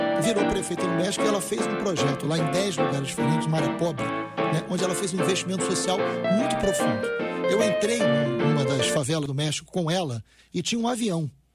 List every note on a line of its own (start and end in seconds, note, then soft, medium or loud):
0.00 0.35 E1 medium
0.00 0.17 E3 medium
0.00 0.18 G3 medium
0.00 0.17 A#3 medium
0.00 0.18 D4 medium
0.00 0.18 E4 medium
0.00 0.18 G4 medium
0.00 0.18 A#4 medium
0.00 0.20 D5 medium
0.24 0.29 E5 medium
0.36 0.75 G1 medium
0.36 0.48 E3 medium
0.36 0.49 G3 medium
0.36 0.47 A#3 medium
0.36 0.49 D4 loud
0.36 0.49 E4 loud
0.36 0.48 G4 medium
0.36 0.49 A#4 loud
0.36 0.98 G5 medium
0.77 1.16 A1 medium
0.77 0.98 E3 medium
0.77 0.98 G3 medium
0.77 0.98 C#4 medium
0.77 0.98 E4 medium
0.77 0.98 A4 medium
1.17 1.56 C#2 medium
1.17 1.28 E3 medium
1.17 1.29 G3 medium
1.17 1.29 C#4 medium
1.17 1.29 E4 medium
1.17 1.29 A4 medium
1.57 1.96 D2 medium
1.57 1.79 D3 medium
1.57 1.79 F3 medium
1.57 1.78 A3 medium
1.57 1.79 C4 medium
1.57 1.79 D4 medium
1.57 1.78 F4 medium
1.57 1.79 A4 medium
1.97 2.37 F2 medium
1.97 2.09 D3 medium
1.97 2.09 F3 medium
1.97 2.08 A3 medium
1.97 2.09 C4 medium
1.97 2.09 D4 medium
1.97 2.08 F4 loud
1.97 2.09 A4 medium
2.37 2.77 A2 medium
2.37 2.58 D3 medium
2.37 2.58 F3 medium
2.37 2.59 A3 medium
2.37 2.58 C4 medium
2.37 2.58 D4 medium
2.37 2.59 F4 medium
2.37 2.59 A4 medium
2.77 3.17 F2 medium
2.77 2.89 D3 medium
2.77 2.89 F3 medium
2.77 2.88 A3 medium
2.77 2.89 C4 medium
2.77 2.89 D4 medium
2.77 2.89 F4 loud
2.77 2.89 A4 loud
3.17 3.57 E2 medium
3.17 3.38 E3 medium
3.17 3.39 G3 medium
3.17 3.38 A#3 medium
3.17 3.39 D4 medium
3.17 3.39 E4 medium
3.17 3.39 G4 medium
3.17 3.39 A#4 medium
3.58 3.97 D2 medium
3.58 3.69 E3 medium
3.58 3.69 G3 loud
3.58 3.69 A#3 medium
3.58 3.69 D4 medium
3.58 3.69 E4 loud
3.58 3.69 G4 medium
3.58 3.69 A#4 loud
3.98 4.37 A1 medium
3.98 4.19 E3 medium
3.98 4.19 G3 medium
3.98 4.19 C#4 medium
3.98 4.19 E4 medium
3.98 4.20 A4 medium
4.37 4.77 C#2 medium
4.37 4.49 E3 medium
4.37 4.49 G3 medium
4.37 4.49 C#4 medium
4.37 4.49 E4 medium
4.37 4.49 A4 medium
4.78 5.17 D2 medium
4.78 4.99 D3 medium
4.78 4.99 F3 medium
4.78 4.99 A3 medium
4.78 4.99 C4 medium
4.78 5.00 D4 medium
4.78 4.99 F4 medium
4.78 4.99 A4 medium
5.17 5.57 A#1 medium
5.17 5.30 D3 medium
5.17 5.30 F3 medium
5.17 5.29 A3 medium
5.17 5.30 C4 medium
5.17 5.30 D4 medium
5.17 5.29 F4 medium
5.17 5.30 A4 loud
5.58 5.97 A1 medium
5.58 5.79 D3 medium
5.58 5.79 F3 medium
5.58 5.79 A3 medium
5.58 5.80 C4 medium
5.58 5.80 D4 medium
5.58 5.79 F4 medium
5.58 5.80 A4 medium
5.84 5.99 A4 medium
5.98 6.37 A#1 loud
5.98 6.10 D3 medium
5.98 6.10 F3 medium
5.98 6.09 A3 loud
5.98 6.10 C4 medium
5.98 6.10 D4 medium
5.98 6.10 F4 medium
5.98 6.10 A4 medium
5.98 6.23 C5 medium
6.24 6.41 E5 loud
6.38 6.78 C2 medium
6.38 6.59 C3 medium
6.38 6.60 G3 medium
6.38 6.60 A#3 medium
6.38 6.60 D#4 medium
6.38 6.60 G4 medium
6.38 6.63 D#5 medium
6.63 6.80 D5 medium
6.79 7.18 D#2 medium
6.79 6.90 C3 medium
6.79 6.90 G3 medium
6.79 6.90 A#3 medium
6.79 6.90 D#4 medium
6.79 6.90 G4 medium
6.79 7.03 C5 medium
7.03 7.19 A#4 medium
7.19 7.58 F2 medium
7.19 7.40 F3 medium
7.19 7.40 C4 medium
7.19 7.40 D#4 medium
7.19 7.43 A4 medium
7.19 7.40 A4 medium
7.44 7.59 C5 medium
7.59 7.98 A2 medium
7.59 7.70 F3 medium
7.59 7.71 C4 medium
7.59 7.71 D#4 medium
7.59 7.71 A4 medium
7.59 7.84 D#5 loud
7.85 7.99 C#5 medium
7.99 8.38 A#2 medium
7.99 8.20 D3 medium
7.99 8.20 F3 medium
7.99 8.20 A#3 medium
7.99 8.20 D4 medium
7.99 8.20 A4 medium
7.99 8.24 D5 medium
8.25 8.40 F4 medium
8.39 8.78 A2 medium
8.39 8.50 D3 medium
8.39 8.50 F3 loud
8.39 8.50 A#3 medium
8.39 8.50 D4 medium
8.39 8.51 A4 loud
8.39 8.64 A4 medium
8.65 8.79 C5 medium
8.79 8.97 F2 medium
8.79 8.97 D3 medium
8.79 8.97 F3 medium
8.79 8.97 A#3 medium
8.79 8.97 D4 medium
8.79 8.97 A4 medium
8.79 8.97 D5 loud